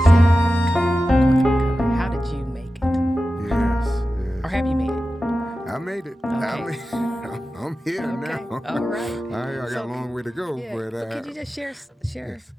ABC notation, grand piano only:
X:1
M:5/8
L:1/8
Q:1/4=87
K:Bbmix
V:1 name="Grand piano"
B,2 F C A | B, A2 C A | B, A2 C A | B, G2 B, G |
B, G2 B, G | [B,DFB]4- [B,DFB]- | [B,DFB]4- [B,DFB] |]